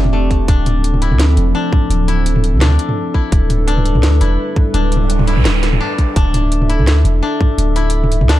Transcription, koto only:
0, 0, Header, 1, 2, 480
1, 0, Start_track
1, 0, Tempo, 355030
1, 650, Time_signature, 4, 2, 24, 8
1, 11350, End_track
2, 0, Start_track
2, 0, Title_t, "Koto"
2, 0, Program_c, 0, 107
2, 0, Note_on_c, 0, 62, 76
2, 174, Note_on_c, 0, 57, 78
2, 649, Note_off_c, 0, 62, 0
2, 655, Note_on_c, 0, 62, 99
2, 1375, Note_on_c, 0, 64, 78
2, 2086, Note_off_c, 0, 62, 0
2, 2092, Note_on_c, 0, 62, 102
2, 2806, Note_off_c, 0, 64, 0
2, 2811, Note_on_c, 0, 64, 79
2, 3524, Note_off_c, 0, 62, 0
2, 3529, Note_on_c, 0, 62, 106
2, 4074, Note_off_c, 0, 57, 0
2, 4244, Note_off_c, 0, 64, 0
2, 4249, Note_on_c, 0, 64, 78
2, 4963, Note_off_c, 0, 62, 0
2, 4968, Note_on_c, 0, 62, 106
2, 5684, Note_off_c, 0, 64, 0
2, 5690, Note_on_c, 0, 64, 82
2, 6402, Note_off_c, 0, 62, 0
2, 6407, Note_on_c, 0, 62, 101
2, 7123, Note_off_c, 0, 64, 0
2, 7129, Note_on_c, 0, 64, 77
2, 7842, Note_off_c, 0, 62, 0
2, 7848, Note_on_c, 0, 62, 100
2, 8325, Note_off_c, 0, 62, 0
2, 8330, Note_on_c, 0, 62, 101
2, 9045, Note_off_c, 0, 64, 0
2, 9050, Note_on_c, 0, 64, 76
2, 9763, Note_off_c, 0, 62, 0
2, 9768, Note_on_c, 0, 62, 100
2, 10485, Note_off_c, 0, 64, 0
2, 10491, Note_on_c, 0, 64, 81
2, 11204, Note_off_c, 0, 62, 0
2, 11209, Note_on_c, 0, 62, 107
2, 11350, Note_off_c, 0, 62, 0
2, 11350, Note_off_c, 0, 64, 0
2, 11350, End_track
0, 0, End_of_file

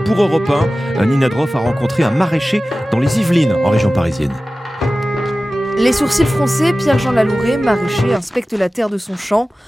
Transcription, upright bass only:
0, 0, Header, 1, 2, 480
1, 0, Start_track
1, 0, Tempo, 703400
1, 1131, Time_signature, 9, 3, 24, 8
1, 5571, End_track
2, 0, Start_track
2, 0, Title_t, "Upright bass"
2, 0, Program_c, 0, 32
2, 0, Note_on_c, 0, 48, 86
2, 385, Note_off_c, 0, 48, 0
2, 416, Note_on_c, 0, 48, 83
2, 1106, Note_off_c, 0, 48, 0
2, 1138, Note_on_c, 0, 48, 86
2, 1587, Note_off_c, 0, 48, 0
2, 1616, Note_on_c, 0, 48, 69
2, 2066, Note_off_c, 0, 48, 0
2, 2097, Note_on_c, 0, 48, 86
2, 2547, Note_off_c, 0, 48, 0
2, 2577, Note_on_c, 0, 48, 77
2, 3266, Note_off_c, 0, 48, 0
2, 3290, Note_on_c, 0, 48, 96
2, 4223, Note_off_c, 0, 48, 0
2, 4250, Note_on_c, 0, 48, 85
2, 4702, Note_off_c, 0, 48, 0
2, 4731, Note_on_c, 0, 48, 77
2, 5422, Note_off_c, 0, 48, 0
2, 5447, Note_on_c, 0, 48, 94
2, 5571, Note_off_c, 0, 48, 0
2, 5571, End_track
0, 0, End_of_file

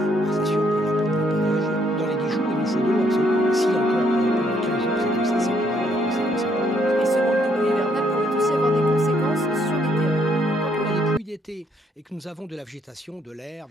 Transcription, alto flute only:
0, 0, Header, 1, 2, 480
1, 0, Start_track
1, 0, Tempo, 500000
1, 10725, End_track
2, 0, Start_track
2, 0, Title_t, "Alto flute"
2, 0, Program_c, 0, 73
2, 0, Note_on_c, 0, 66, 78
2, 236, Note_on_c, 0, 68, 88
2, 251, Note_off_c, 0, 66, 0
2, 1032, Note_on_c, 0, 70, 87
2, 1047, Note_off_c, 0, 68, 0
2, 2331, Note_off_c, 0, 70, 0
2, 2599, Note_on_c, 0, 66, 93
2, 4133, Note_on_c, 0, 65, 77
2, 4148, Note_off_c, 0, 66, 0
2, 5308, Note_off_c, 0, 65, 0
2, 6058, Note_on_c, 0, 70, 82
2, 6437, Note_off_c, 0, 70, 0
2, 6469, Note_on_c, 0, 72, 101
2, 7259, Note_on_c, 0, 68, 94
2, 7274, Note_off_c, 0, 72, 0
2, 8771, Note_on_c, 0, 65, 82
2, 8785, Note_off_c, 0, 68, 0
2, 9540, Note_on_c, 0, 70, 85
2, 9555, Note_off_c, 0, 65, 0
2, 10088, Note_off_c, 0, 70, 0
2, 10342, Note_on_c, 0, 68, 83
2, 10725, Note_off_c, 0, 68, 0
2, 10725, End_track
0, 0, End_of_file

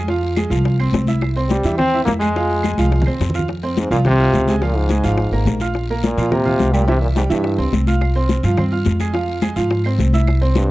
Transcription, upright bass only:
0, 0, Header, 1, 2, 480
1, 0, Start_track
1, 0, Key_signature, -4, "minor"
1, 0, Tempo, 283152
1, 137, Time_signature, 4, 2, 24, 8
1, 18152, End_track
2, 0, Start_track
2, 0, Title_t, "Upright bass"
2, 0, Program_c, 0, 32
2, 0, Note_on_c, 0, 41, 91
2, 766, Note_off_c, 0, 41, 0
2, 847, Note_on_c, 0, 36, 100
2, 1523, Note_off_c, 0, 36, 0
2, 1565, Note_on_c, 0, 36, 85
2, 2682, Note_off_c, 0, 36, 0
2, 2773, Note_on_c, 0, 40, 90
2, 3447, Note_off_c, 0, 40, 0
2, 3494, Note_on_c, 0, 41, 89
2, 4607, Note_off_c, 0, 41, 0
2, 4706, Note_on_c, 0, 36, 91
2, 5151, Note_off_c, 0, 36, 0
2, 5182, Note_on_c, 0, 39, 67
2, 5405, Note_off_c, 0, 39, 0
2, 5427, Note_on_c, 0, 41, 90
2, 6533, Note_off_c, 0, 41, 0
2, 6621, Note_on_c, 0, 36, 97
2, 7292, Note_off_c, 0, 36, 0
2, 7347, Note_on_c, 0, 37, 98
2, 8453, Note_off_c, 0, 37, 0
2, 8538, Note_on_c, 0, 32, 93
2, 8986, Note_off_c, 0, 32, 0
2, 9012, Note_on_c, 0, 32, 71
2, 9233, Note_off_c, 0, 32, 0
2, 9243, Note_on_c, 0, 34, 90
2, 10361, Note_off_c, 0, 34, 0
2, 10463, Note_on_c, 0, 46, 97
2, 11132, Note_off_c, 0, 46, 0
2, 11178, Note_on_c, 0, 36, 90
2, 12287, Note_off_c, 0, 36, 0
2, 12382, Note_on_c, 0, 43, 88
2, 12827, Note_off_c, 0, 43, 0
2, 12853, Note_on_c, 0, 37, 72
2, 13079, Note_off_c, 0, 37, 0
2, 13097, Note_on_c, 0, 36, 87
2, 14206, Note_off_c, 0, 36, 0
2, 14299, Note_on_c, 0, 43, 96
2, 14968, Note_off_c, 0, 43, 0
2, 15018, Note_on_c, 0, 41, 96
2, 16125, Note_off_c, 0, 41, 0
2, 16214, Note_on_c, 0, 44, 93
2, 16884, Note_off_c, 0, 44, 0
2, 16934, Note_on_c, 0, 36, 98
2, 18041, Note_off_c, 0, 36, 0
2, 18152, End_track
0, 0, End_of_file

